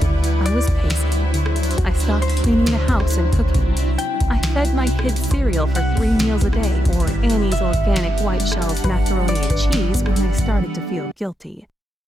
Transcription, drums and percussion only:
0.01 kick loud
0.01 closed hi-hat medium
0.24 closed hi-hat medium
0.46 closed hi-hat medium
0.67 kick medium
0.67 closed hi-hat medium
0.90 snare loud
0.90 closed hi-hat medium
1.12 closed hi-hat medium
1.34 closed hi-hat medium
1.46 cross-stick loud
1.56 closed hi-hat medium
1.63 closed hi-hat medium
1.71 closed hi-hat medium
1.78 kick loud
1.78 closed hi-hat medium
2.00 closed hi-hat medium
2.22 closed hi-hat soft
2.30 closed hi-hat medium
2.37 closed hi-hat medium
2.44 kick medium
2.44 closed hi-hat medium
2.66 snare loud
2.66 closed hi-hat medium
2.88 kick loud
2.88 closed hi-hat medium
3.00 cross-stick loud
3.10 closed hi-hat medium
3.32 kick medium
3.32 closed hi-hat medium
3.54 kick loud
3.54 closed hi-hat medium
3.77 closed hi-hat medium
3.99 closed hi-hat medium
4.20 kick medium
4.20 closed hi-hat medium
4.43 snare loud
4.43 closed hi-hat medium
4.65 closed hi-hat medium
4.87 closed hi-hat medium
4.99 cross-stick loud
5.09 closed hi-hat medium
5.16 closed hi-hat medium
5.24 closed hi-hat medium
5.31 kick loud
5.31 closed hi-hat medium
5.53 closed hi-hat medium
5.75 closed hi-hat medium
5.97 kick medium
5.97 open hi-hat soft
6.19 snare loud
6.19 closed hi-hat medium
6.41 kick loud
6.41 closed hi-hat medium
6.53 cross-stick loud
6.63 closed hi-hat medium
6.85 kick medium
6.85 closed hi-hat medium
6.93 closed hi-hat medium
7.00 closed hi-hat medium
7.07 kick loud
7.07 closed hi-hat medium
7.30 closed hi-hat medium
7.52 closed hi-hat medium
7.73 kick medium
7.73 closed hi-hat medium
7.96 snare loud
7.96 closed hi-hat medium
8.18 closed hi-hat medium
8.40 closed hi-hat medium
8.52 cross-stick loud
8.62 closed hi-hat medium
8.69 closed hi-hat medium
8.77 closed hi-hat medium
8.84 kick loud
8.84 closed hi-hat medium
9.06 closed hi-hat medium
9.28 closed hi-hat soft
9.35 closed hi-hat medium
9.43 closed hi-hat medium
9.50 kick medium
9.50 closed hi-hat medium
9.72 snare loud
9.72 closed hi-hat medium
9.94 kick loud
9.94 closed hi-hat medium
10.06 cross-stick loud
10.16 closed hi-hat medium
10.38 kick medium
10.38 closed hi-hat medium

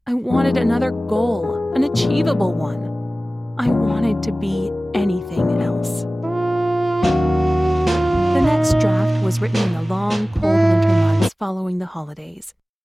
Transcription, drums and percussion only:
7.03 brush sweep soft
7.03 snare soft
7.87 snare soft
7.87 hi-hat pedal soft
8.71 brush sweep soft
9.55 snare soft
9.55 hi-hat pedal soft
10.10 snare soft
10.37 brush sweep soft
11.21 snare soft
11.21 hi-hat pedal soft

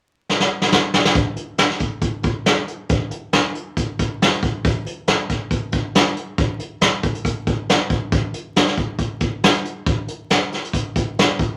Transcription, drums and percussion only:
0.29 snare medium
0.40 snare medium
0.61 snare medium
0.72 snare medium
0.94 snare medium
1.05 snare medium
1.15 kick loud
1.15 closed hi-hat medium
1.36 closed hi-hat medium
1.58 snare loud
1.58 closed hi-hat medium
1.70 snare soft
1.80 kick medium
1.80 closed hi-hat medium
2.01 kick medium
2.01 closed hi-hat medium
2.23 kick medium
2.23 closed hi-hat medium
2.46 snare loud
2.46 closed hi-hat medium
2.68 closed hi-hat medium
2.89 kick loud
2.89 closed hi-hat medium
3.11 closed hi-hat medium
3.33 snare medium
3.33 closed hi-hat medium
3.55 closed hi-hat medium
3.77 kick medium
3.77 closed hi-hat medium
3.99 kick medium
3.99 closed hi-hat medium
4.22 snare loud
4.22 closed hi-hat medium
4.33 closed hi-hat medium
4.43 kick medium
4.43 closed hi-hat medium
4.65 kick loud
4.65 closed hi-hat medium
4.86 closed hi-hat medium
5.07 snare loud
5.07 closed hi-hat medium
5.29 kick medium
5.29 snare soft
5.29 closed hi-hat medium
5.51 kick medium
5.51 closed hi-hat medium
5.72 kick medium
5.72 closed hi-hat medium
5.95 snare loud
5.95 closed hi-hat medium
6.06 closed hi-hat medium
6.17 closed hi-hat medium
6.38 kick loud
6.38 closed hi-hat medium
6.59 closed hi-hat medium
6.81 snare loud
6.81 closed hi-hat medium
7.03 kick medium
7.03 closed hi-hat medium
7.15 closed hi-hat medium
7.25 kick medium
7.25 closed hi-hat medium
7.47 kick medium
7.47 closed hi-hat medium
7.69 snare loud
7.69 closed hi-hat medium
7.90 kick medium
7.90 closed hi-hat medium
8.12 kick loud
8.12 closed hi-hat medium
8.34 closed hi-hat medium
8.56 snare loud
8.56 closed hi-hat medium
8.67 snare soft
8.78 kick medium
8.78 closed hi-hat medium
8.99 kick medium
8.99 closed hi-hat medium
9.20 kick medium
9.20 closed hi-hat medium
9.43 snare loud
9.43 closed hi-hat medium
9.54 closed hi-hat medium
9.65 closed hi-hat medium
9.86 kick loud
9.86 closed hi-hat medium
10.08 closed hi-hat medium
10.30 snare medium
10.30 closed hi-hat medium
10.52 snare soft
10.52 closed hi-hat medium
10.64 closed hi-hat medium
10.73 kick medium
10.73 closed hi-hat medium
10.96 kick medium
10.96 closed hi-hat medium
11.19 snare loud
11.19 closed hi-hat medium
11.39 kick medium
11.39 closed hi-hat medium

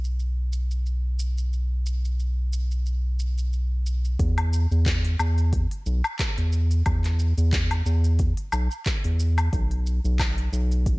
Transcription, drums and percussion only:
0.04 shaker soft
0.19 shaker soft
0.53 shaker medium
0.71 shaker soft
0.86 shaker soft
1.19 shaker medium
1.38 shaker soft
1.53 shaker soft
1.86 shaker medium
2.05 shaker soft
2.20 shaker soft
2.53 shaker medium
2.71 shaker soft
2.86 shaker soft
3.19 shaker medium
3.38 shaker soft
3.53 shaker soft
3.86 shaker medium
4.05 shaker soft
4.19 kick loud
4.19 open hi-hat medium
4.19 shaker soft
4.38 open hi-hat soft
4.38 low woodblock medium
4.53 shaker medium
4.72 shaker soft
4.86 kick loud
4.86 clap loud
4.86 open hi-hat medium
4.86 shaker soft
5.05 open hi-hat soft
5.19 low woodblock medium
5.19 shaker medium
5.38 open hi-hat soft
5.38 shaker soft
5.53 kick loud
5.53 open hi-hat medium
5.53 shaker soft
5.71 open hi-hat soft
5.86 shaker medium
6.04 low woodblock medium
6.04 shaker soft
6.19 kick loud
6.19 clap loud
6.19 open hi-hat medium
6.19 shaker soft
6.38 open hi-hat soft
6.53 shaker medium
6.71 open hi-hat soft
6.71 shaker soft
6.86 kick loud
6.86 open hi-hat medium
6.86 low woodblock medium
6.86 shaker soft
7.04 clap soft
7.04 open hi-hat soft
7.19 shaker medium
7.38 open hi-hat soft
7.38 shaker medium
7.53 kick loud
7.53 clap loud
7.53 open hi-hat medium
7.53 shaker soft
7.71 open hi-hat soft
7.71 low woodblock medium
7.86 shaker medium
8.04 open hi-hat soft
8.04 shaker soft
8.19 kick loud
8.19 open hi-hat medium
8.19 shaker soft
8.37 open hi-hat soft
8.52 low woodblock medium
8.52 shaker medium
8.71 shaker soft
8.86 kick loud
8.86 clap loud
8.86 open hi-hat medium
8.86 shaker soft
9.04 open hi-hat soft
9.20 shaker medium
9.38 open hi-hat soft
9.38 low woodblock medium
9.38 shaker soft
9.53 kick loud
9.53 open hi-hat medium
9.53 shaker soft
9.71 open hi-hat soft
9.87 shaker medium
10.05 shaker soft
10.19 kick loud
10.19 clap loud
10.19 open hi-hat medium
10.19 low woodblock medium
10.19 shaker soft
10.38 open hi-hat soft
10.53 shaker medium
10.71 open hi-hat soft
10.71 shaker soft
10.86 kick loud
10.86 open hi-hat medium
10.86 shaker soft

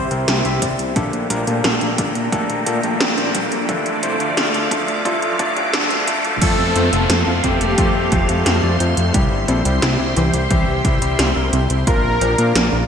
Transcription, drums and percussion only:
0.11 closed hi-hat soft
0.28 snare loud
0.28 closed hi-hat medium
0.45 closed hi-hat soft
0.62 kick medium
0.62 closed hi-hat loud
0.79 closed hi-hat soft
0.96 kick loud
0.96 closed hi-hat medium
1.13 closed hi-hat soft
1.30 closed hi-hat medium
1.47 closed hi-hat soft
1.64 snare loud
1.64 closed hi-hat medium
1.81 closed hi-hat soft
1.98 kick loud
1.98 closed hi-hat medium
2.15 closed hi-hat soft
2.32 kick loud
2.32 closed hi-hat medium
2.50 closed hi-hat soft
2.66 closed hi-hat medium
2.83 closed hi-hat soft
3.00 snare loud
3.00 closed hi-hat medium
3.18 closed hi-hat soft
3.35 kick medium
3.35 closed hi-hat loud
3.52 closed hi-hat soft
3.69 kick loud
3.69 closed hi-hat medium
3.86 closed hi-hat soft
4.03 closed hi-hat medium
4.20 closed hi-hat soft
4.37 snare loud
4.37 closed hi-hat medium
4.54 closed hi-hat soft
4.71 kick loud
4.71 closed hi-hat medium
4.88 closed hi-hat soft
5.05 kick loud
5.05 closed hi-hat medium
5.22 closed hi-hat soft
5.39 kick loud
5.39 closed hi-hat medium
5.57 closed hi-hat soft
5.73 snare loud
5.73 closed hi-hat medium
5.91 closed hi-hat soft
6.08 kick medium
6.08 closed hi-hat medium
6.25 closed hi-hat soft
6.42 kick loud
6.42 closed hi-hat loud
6.42 crash loud
6.76 closed hi-hat medium
6.93 closed hi-hat medium
7.10 snare loud
7.10 closed hi-hat loud
7.44 kick medium
7.44 closed hi-hat medium
7.61 closed hi-hat medium
7.78 kick loud
7.78 closed hi-hat loud
8.12 kick loud
8.12 closed hi-hat medium
8.29 closed hi-hat medium
8.46 snare loud
8.46 closed hi-hat loud
8.80 closed hi-hat medium
8.97 closed hi-hat medium
9.14 kick loud
9.14 closed hi-hat loud
9.48 closed hi-hat medium
9.65 closed hi-hat medium
9.82 snare loud
9.82 closed hi-hat loud
10.16 closed hi-hat medium
10.34 closed hi-hat medium
10.51 kick loud
10.51 closed hi-hat loud
10.85 kick loud
10.85 closed hi-hat medium
11.02 closed hi-hat medium
11.19 snare loud
11.19 closed hi-hat medium
11.53 closed hi-hat medium
11.70 closed hi-hat medium
11.87 kick loud
11.87 closed hi-hat medium
12.21 closed hi-hat medium
12.38 closed hi-hat medium
12.55 snare loud
12.55 closed hi-hat loud

